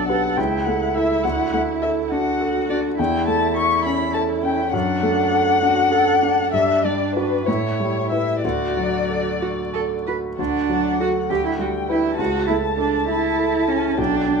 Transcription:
Already playing: B1 D4 A4
0.08 G4 B4 F#5
0.36 C#2 E4 G5
0.66 A3 F#5
0.95 E4 A4 E5
1.24 D2 F#5
1.53 A3 F#5
1.82 A4 E5
2.11 D4 F#4 F#5
2.41 A4
2.69 D4 D5
2.99 E2 E4 G5
3.28 A3 A5
3.56 A4 C#6
3.85 C#4 B5
4.14 A4 A5
4.43 C#4 G5
4.73 F#2 D4 F#5
5.03 A3
5.32 A4
5.62 D4 F#4
5.92 A4
6.21 D4
6.53 G2 E5
6.84 G3 D5
7.16 F#4 B4
7.46 A2 E4 C#5
7.80 G3
8.10 E4 B4 E5
8.42 D2 F#4 D5
8.77 F#3
9.09 A4
9.42 F#4
9.74 A4
10.07 F#4 B4
10.39 D2 D4 F#5
10.70 F#3
11.00 F#4 A4
11.29 D2 G4 G5
11.45 E4
11.59 G3 F#4
11.89 E4 B4
12.17 C#2 F#4 A5
12.47 A3 E4
12.77 D4 A4
13.08 E4
13.38 A4
13.68 C#4 E4
13.98 B1 D4 G5
14.28 D4

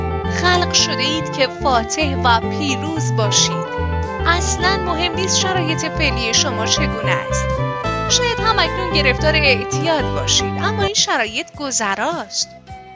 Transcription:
Already playing: E2 C3 A4
0.00 C4 E4
0.11 G4
0.23 F2 C3 G3 C4 G4 A4, muted steel-string acoustic guitar stroke
0.51 F3 C4 F4 G4 A4 C5
0.79 A2 A4
1.06 C4 F4 A4
1.20 D3
1.33 A4
1.47 F4
1.61 D2 C4 F4 A4
1.74 G4
2.01 F2 F4
2.15 C4 F4 A4
2.28 G4
2.42 G2 G3 B3 D4 G4 A4
2.68 B3 D4 G4 A4
2.96 B2 A4
3.24 C3 D4 A4 B4, muted steel-string acoustic guitar stroke
3.37 E3
3.52 C5
3.65 D3 B4
3.78 E2 B3 D4 A4
3.92 A4
4.06 G3 C5
4.19 D#2 C3 G4 A4
4.32 B2 B3 D4 G4 A4
4.47 G4
4.60 D2 C3 F3 C4 D4 A4
4.87 C4 D4 G4 A4
5.14 G2 F3 A4 C5
5.41 F3 C4 D4 G4 A4 C5
5.55 C3
5.69 A4
5.83 F4
5.95 C2 C4 D4 A4
6.10 G4
6.36 G2 F4
6.50 C4 D4 A4 C5
6.64 G4
6.77 C2 G3 C4 D4 G4 D5 G5 C6
7.03 C3 C4 D4 G4 C5
7.30 C2 C5 D5
7.45 C5
7.57 C3 C4 D4 G4 B4 D5
7.84 A1 C4 E4 A4 B4 E5 A5 B5
8.10 E4 B4
8.38 A1 G4
8.53 A1
8.64 E4 A4 B4 C5
8.78 B4
8.91 C2 G3 C4 D4 G4 D5 G5 C6
9.18 C2 C4 D4 G4 A4
9.46 G2 G4
9.72 C3 C4 D4 G4
9.86 A4
9.99 G1 G3 D4 G4 B4 B5, muted steel-string acoustic guitar stroke
10.27 B3 D4 G4
10.40 G2 G4
10.67 A4
10.80 G1 B3 D4 G4 D5

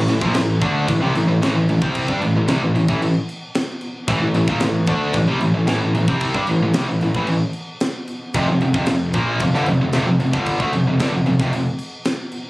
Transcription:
0.08 A1 A2 E3, crash
0.21 A#1 A#2 F3, kick
0.34 A1 A2 E3, snare, crash
0.61 D2 D3 A3 D4, kick, crash
0.88 A1 A2 E3, kick, crash
1.00 C2 C3 G3
1.14 A1 A2 E3, crash
1.27 A1 A2 E3
1.41 A1 A2 E3, snare, crash
1.55 A1 A2 E3
1.67 A1 A2 E3, crash
1.81 C2 C3 G3 C4, kick
1.95 kick, crash
2.08 G2 G3 D4, kick
2.21 A1 A2 E3, crash
2.35 A1 A2 E3
2.47 C2 C3 G3, snare, crash
2.62 A1 A2 E3
2.74 A1 A2 E3, crash
2.88 A1 A2 E3, kick
3.01 A1 A2 E3, crash
3.29 crash
3.55 snare, crash
3.81 crash
4.08 A1 A2 E3, kick, crash
4.21 A1 A2 E3
4.34 A1 A2 E3, crash
4.47 A#1 A#2 F3, kick
4.60 A1 A2 E3, snare, crash
4.86 D2 D3 A3 D4, kick, crash
5.13 A1 A2 E3, kick, crash
5.27 C2 C3 G3
5.41 A1 A2 E3, crash
5.54 A1 A2 E3
5.67 A1 A2 E3, snare, crash
5.80 A1 A2 E3
5.94 A1 A2 E3, crash
6.08 C2 C3 G3 C4, kick
6.21 kick, crash
6.34 G2 G3 D4, kick
6.47 A1 A2 E3, crash
6.61 A1 A2 E3
6.74 C2 C3 G3, snare, crash
6.88 A1 A2 E3
7.01 A1 A2 E3, crash
7.14 A1 A2 E3, kick
7.27 A1 A2 E3, crash
7.53 crash
7.80 snare, crash
8.08 crash
8.34 F1 F2 C3, kick, crash
8.48 F1 F2 C3
8.61 F1 F2 C3, crash
8.74 F1 F2 C3, kick
8.86 F1 F2 C3, snare, crash
9.13 A#1 A#2 F3 A#3, kick, crash
9.40 F1 F2 C3, kick, crash
9.54 G1 G2 D3, snare
9.66 F1 F2 C3, crash
9.80 F1 F2 C3
9.93 F1 F2 C3, snare, crash
10.07 F1 F2 C3
10.20 F1 F2 C3, crash
10.33 G1 G2 D3 G3, kick
10.46 kick, crash
10.60 D2 D3 A3, kick
10.72 F1 F2 C3, crash
10.86 F1 F2 C3
10.99 G1 G2 D3, snare, crash
11.13 F1 F2 C3
11.26 F1 F2 C3, crash
11.40 F1 F2 C3, kick, snare
11.53 F1 F2 C3, crash
11.79 crash
12.05 snare, crash
12.32 crash

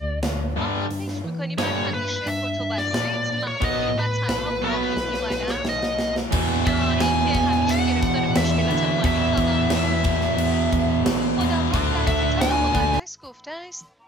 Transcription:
Already playing: D2 D5
0.23 D2, snare, open hi-hat
0.56 G2 D3 G3
0.91 G2, open hi-hat
1.08 snare
1.24 E3
1.58 G2 D3 G3 C#5, snare, open hi-hat
1.94 B4
2.26 G2 E5, open hi-hat
2.60 G2
2.78 D5, snare
2.93 A#2, snare, open hi-hat
3.47 C#5
3.61 B1 B2 F#3 B3 D#5, kick, open hi-hat
3.95 A2 B4
4.29 B1, snare, open hi-hat
4.62 B2 F#3 B3 B4
4.97 B1, snare
5.14 snare
5.30 B1, snare
5.48 C#5, snare
5.64 B1, snare
5.69 D#5
5.83 snare
5.99 snare
6.16 snare
6.31 E2 B2 E3, kick, crash
6.66 E2 E5, kick, crash
6.99 E2 G#5, snare, crash
7.33 E2 B2 E3, kick, crash
7.52 snare
7.68 E2 F#5, crash
8.02 B2, kick, crash
8.36 E2 E5, snare, crash
8.68 E2 B2 D3 E3, crash
9.02 E2 B2 E3 E5, kick, crash
9.37 E2, kick, crash
9.70 E2, snare, crash
10.04 E2 B2 E3, kick, crash
10.21 snare
10.37 E2, crash
10.73 E2, kick, crash
11.05 B1, snare, crash
11.39 E2 B2 E3, crash
11.72 D2 D3 A3 D4, kick, crash
12.07 D2 E5, kick, crash
12.39 D2 G#5, snare, crash
12.73 D2 D3 A3 D4, kick, crash
12.92 snare

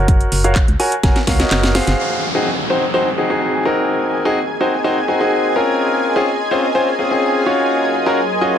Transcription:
Already playing: F#1 F#4 A#4 C#5 F#5
0.08 kick, closed hi-hat
0.21 closed hi-hat
0.32 F#1, open hi-hat
0.44 F#4 A#4 C#5 F5, closed hi-hat
0.55 kick, clap, closed hi-hat
0.68 C#2, closed hi-hat
0.80 F#4 A#4 C#5 G#5, open hi-hat
0.92 closed hi-hat
1.03 F#1 F#4 A#4 C#5 G#5, kick, snare, closed hi-hat
1.16 snare, closed hi-hat
1.27 C#2 F#4 A#4 C#5 F5, kick, snare, open hi-hat
1.40 F#4 A#4 C#5 D#5, snare, closed hi-hat
1.51 F#1, snare, clap, closed hi-hat
1.63 snare, closed hi-hat
1.75 F#4 G#4 C5 F5, snare, open hi-hat
1.87 F#1, snare, closed hi-hat
1.99 G#4 A#4 G#5, downlifter
2.21 D#5
2.35 C4 D#4 F#4 G#4
2.70 C4 D#4 F#4 C5
2.94 C4 D#4 F#4 C5
3.07 C6
3.13 G#5
3.18 C4 D#4 F#4 G#4
3.30 C4 D#4 F#4 G#4
3.65 C4 D#4 F#4 A#4
4.25 C4 D#4 F#4 G#4
4.61 C4 D#4 F#4 C5
4.84 C4 D#4 F#4 C5
5.08 C4 D#4 F#4 G#4
5.21 C4 D#4 F#4 G#4
5.56 C4 C#4 F4 A#4
6.16 C4 C#4 F4 G#4
6.51 C4 C#4 F4 C5
6.75 C4 C#4 F4 C5
6.99 C4 C#4 F4 G#4
7.11 C4 C#4 F4 G#4
7.46 F#3 C#4 F4 F#4 C#5
8.06 C#4 F4 F#4 A#4
8.41 C#4 F4 F#4 D#5

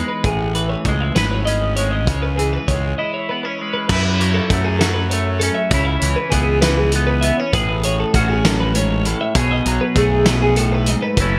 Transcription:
Already playing: E2 E3 G#3 D#4 G#4
0.08 B4
0.24 A1 A2 G#4, kick, closed hi-hat
0.55 E3 B4, closed hi-hat
0.69 C#5
0.85 C#2 G#3 D#5, kick, closed hi-hat
1.01 E5
1.15 G#1 B4, snare, closed hi-hat
1.31 C#5
1.45 C#4 D#5, closed hi-hat
1.76 G#3 C#5, closed hi-hat
1.91 D#5
2.07 C#2 C#3 C#5, kick, closed hi-hat
2.22 B4
2.37 E3 G#4, closed hi-hat
2.53 B4
2.68 C#2 G#3 C#5, kick, closed hi-hat
2.98 E4 D#5
3.14 C#5
3.29 B3 B4
3.43 C#4 C#5
3.59 G#3 B4
3.73 B4
3.89 F#2 E4 B4, kick, crash
4.19 F#3 C#5, closed hi-hat
4.34 A4
4.50 F#2 A3 F#4, kick, closed hi-hat
4.64 G#4
4.79 F#3 A4, snare, closed hi-hat
4.94 B4
5.10 A3 C#5, closed hi-hat
5.40 C#4 A4, closed hi-hat
5.55 E5
5.70 C#2 C#3 C#5, kick, closed hi-hat
5.74 E4
5.85 E5
6.00 C#2 E3 C#5, closed hi-hat
6.16 B4
6.30 C#2 B3 G#4, kick, closed hi-hat
6.61 E3 B4, snare, closed hi-hat
6.77 G#4
6.92 B3 A4, closed hi-hat
7.07 B4
7.21 B3 E5, closed hi-hat
7.37 C#4 C#5
7.53 A1 A2 G#4 B4, kick, closed hi-hat
7.83 C#5, closed hi-hat
8.00 A4
8.14 A1 C#4 F#4, kick, closed hi-hat
8.29 G#4
8.45 F#2 A4, snare, closed hi-hat
8.60 B4
8.75 G#2 C#5, closed hi-hat
9.05 A2 A4, closed hi-hat
9.21 E5
9.35 B1 B2 G#4 C#5, kick, closed hi-hat
9.51 D#5
9.66 B1 F#3 C#5, closed hi-hat
9.81 B4
9.96 B1 A3 G#4, kick, closed hi-hat
10.26 B2 B4, snare, closed hi-hat
10.42 G#4
10.56 A2 A4, closed hi-hat
10.72 B4
10.86 G#2 D#5, closed hi-hat
11.02 B4
11.17 F#1 F#2 F#3 A3 C#4 B4, kick, closed hi-hat
11.22 E4

